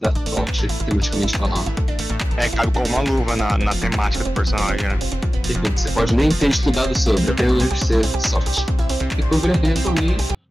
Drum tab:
HH |xxoxxxoxxxoxxxox|xxoxxxoxxxoxxxox|xxoxxxoxxxoxxxox|xxoxxxoxxxoxxxox|
CP |----x-------x---|----x-------x---|----x-------x---|----x-------x---|
BD |o---o---o---o---|o---o---o---o---|o---o---o---o---|o---o---o---o---|

HH |xxoxxxoxxxoxxxox|xxoxxxoxxxoxxxox|
CP |----x-------x---|----x-------x---|
BD |o---o---o---o---|o---o---o---o---|